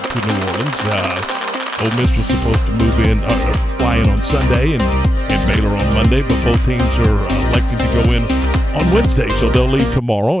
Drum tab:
CC |--------------------------------|x-------------------------------|--------------------------------|--------------------------------|
HH |x-x-o-x-x---o-x-x-x-o-x-x-x-o-x-|x-x-o-x-x---o-x-x---o-x-x---o-x-|x-x-o-x-x---o-x-x---o-x-x---o-x-|x-x-o-x-x---o-x-x---o-x-x---o-x-|
CP |xxxxxxxxxxxxxxxxxxxxxxxxxxxxxxxx|--------x---------------x-------|------x-x---------------x-------|--------x---------------x-------|
BD |o-------o-------o-------o-------|o-------o-------o-------o-------|o-------o-------o-------o-------|o-------o-------o-------o-------|

CC |--------------------------------|
HH |x-x-o-x-x---o-x-x---o-x-x---o-x-|
CP |------x-x---------------x-------|
BD |o-------o-------o-------o-------|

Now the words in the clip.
to New Orleans. Uh, Ole Miss was supposed to move in, uh, uh, fly in on Sunday, and and Baylor on Monday, but both teams are uh, electing to go in on Wednesday, so they'll leave tomorrow,